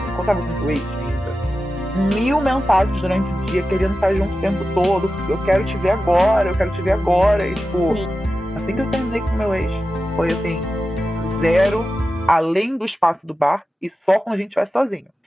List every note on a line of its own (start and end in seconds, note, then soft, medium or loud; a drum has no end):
0.00 1.42 D3 medium
0.00 0.74 C4 soft
0.00 2.76 F4 medium
0.00 12.32 C5 medium
0.00 2.76 D5 medium
0.00 2.76 A#5 medium
0.07 0.55 A#1 medium
0.07 2.79 A#2 medium
0.07 1.08 F4 medium
0.07 closed hi-hat medium
0.41 2.10 A#3 soft
0.41 closed hi-hat soft
0.58 1.06 A#1 medium
0.75 1.77 C4 medium
0.75 snare medium
0.75 closed hi-hat medium
1.09 1.41 F2 medium
1.09 2.79 F4 medium
1.09 kick medium
1.09 closed hi-hat soft
1.43 2.41 A#1 loud
1.43 2.86 D3 medium
1.43 kick medium
1.43 closed hi-hat medium
1.77 2.45 C4 soft
1.77 closed hi-hat soft
2.11 2.86 A#3 medium
2.11 snare medium
2.11 closed hi-hat medium
2.45 2.78 A#1 medium
2.45 3.48 C4 soft
2.45 closed hi-hat soft
2.79 3.28 C2 medium
2.79 5.52 C3 medium
2.79 3.82 E4 medium
2.79 8.21 G4 medium
2.79 12.32 E5 medium
2.79 10.94 C6 medium
2.79 kick medium
2.79 closed hi-hat medium
3.13 4.84 G3 medium
3.13 closed hi-hat soft
3.31 3.79 C2 medium
3.48 4.50 C4 soft
3.48 snare loud
3.48 closed hi-hat medium
3.81 5.14 D2 medium
3.81 5.53 E4 medium
3.81 kick medium
3.81 closed hi-hat soft
4.16 6.87 E3 medium
4.16 kick medium
4.16 closed hi-hat medium
4.50 5.18 C4 medium
4.50 closed hi-hat soft
4.84 5.85 G3 medium
4.84 snare loud
4.84 closed hi-hat medium
5.18 5.50 A#1 medium
5.18 6.20 C4 soft
5.18 closed hi-hat soft
5.52 6.00 C2 medium
5.52 8.24 C3 medium
5.52 6.53 E4 medium
5.52 closed hi-hat medium
5.86 7.55 G3 soft
5.86 closed hi-hat soft
6.03 6.52 C2 medium
6.20 7.22 C4 soft
6.20 snare medium
6.20 closed hi-hat medium
6.54 6.88 G2 medium
6.54 8.25 E4 medium
6.54 kick medium
6.54 closed hi-hat soft
6.88 7.87 C2 medium
6.88 9.60 E3 medium
6.88 kick medium
6.88 closed hi-hat medium
7.22 7.40 A#3 soft
7.22 kick medium
7.22 closed hi-hat soft
7.40 7.89 C4 soft
7.56 8.31 G3 medium
7.56 snare loud
7.56 closed hi-hat medium
7.90 8.23 A#1 medium
7.90 8.92 C4 soft
7.90 closed hi-hat soft
8.24 8.73 A1 medium
8.24 10.96 A2 medium
8.24 9.26 E4 medium
8.24 12.32 A4 medium
8.24 kick medium
8.24 closed hi-hat medium
8.58 10.28 A3 soft
8.58 closed hi-hat soft
8.76 9.25 A1 medium
8.92 9.94 C4 soft
8.92 snare medium
8.92 closed hi-hat medium
9.26 10.59 C2 medium
9.26 10.97 E4 medium
9.26 kick medium
9.26 closed hi-hat soft
9.61 12.32 E3 medium
9.61 kick medium
9.61 closed hi-hat medium
9.95 10.62 C4 soft
9.95 closed hi-hat soft
10.29 11.30 A3 medium
10.29 snare medium
10.29 closed hi-hat medium
10.63 10.96 A#1 medium
10.63 11.64 C4 soft
10.63 closed hi-hat soft
10.97 11.46 A1 medium
10.97 12.32 A2 medium
10.97 11.99 E4 medium
10.97 12.32 D6 medium
10.97 closed hi-hat medium
11.31 12.32 A3 soft
11.31 closed hi-hat soft
11.49 11.97 A1 medium
11.65 12.32 C4 medium
11.65 snare medium
11.65 closed hi-hat medium
11.99 12.32 E2 medium
11.99 12.32 E4 medium
11.99 kick medium
11.99 closed hi-hat soft